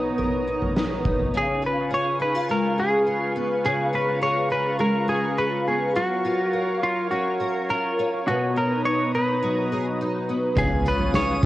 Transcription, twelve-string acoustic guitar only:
0.00 1.34 B2 medium
0.00 0.23 F#3 medium
0.00 0.76 B3 soft
0.00 0.46 D#4 medium
0.18 1.40 A#4 medium
0.48 1.04 D#4 medium
0.76 1.65 B3 soft
1.05 1.40 D#4 soft
1.34 3.63 C#3 medium
1.62 2.19 F4 medium
1.91 2.77 G#4 medium
2.20 2.35 D#4 medium
2.35 3.05 F4 medium
2.49 4.78 G#3 medium
2.78 4.20 G#4 medium
3.06 3.92 F4 medium
3.36 5.66 B3 medium
3.65 5.96 C#3 medium
3.93 4.50 F4 medium
4.22 5.07 G#4 medium
4.50 5.37 F4 medium
4.79 5.95 G#3 medium
5.08 6.01 G#4 medium
5.37 6.24 F4 medium
5.67 6.02 B3 medium
5.95 9.42 F#3 medium
6.25 6.82 F4 medium
6.53 7.40 A#4 medium
7.11 7.98 C#4 medium
7.40 9.72 A#4 medium
7.69 8.33 F4 medium
7.99 8.33 C#4 medium
8.28 10.58 B2 medium
8.56 9.13 D#4 medium
9.14 10.00 D#4 medium
9.42 10.63 F#3 medium
9.72 9.85 G#4 medium
10.01 10.64 D#4 medium
10.29 10.89 B3 medium
10.57 11.46 C#3 medium
10.86 11.43 F4 medium
11.15 11.46 G#4 medium

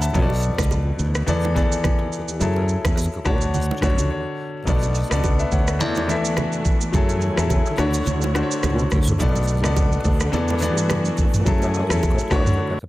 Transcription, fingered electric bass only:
0.14 0.49 B1 loud
0.58 0.90 C#2 medium
0.99 1.21 D2 medium
1.28 1.62 E2 loud
2.41 2.75 F#2 loud
2.85 3.07 E2 medium
3.26 3.70 D2 loud
3.82 3.95 D2 medium
3.98 4.08 C#2 medium
4.67 5.02 B1 loud
5.11 5.43 C#2 medium
5.52 5.80 D2 medium
5.80 6.15 E2 loud
6.94 7.28 F#2 loud
7.37 7.60 E2 medium
7.78 8.01 D2 loud
8.07 8.41 D2 loud
8.63 8.86 C#2 medium
8.92 9.14 D2 medium
9.20 9.64 B1 loud
9.64 9.96 C#2 medium
10.05 10.27 D2 medium
10.33 10.68 E2 loud
11.46 11.81 F#2 loud
11.90 12.12 E2 medium
12.31 12.53 D2 loud

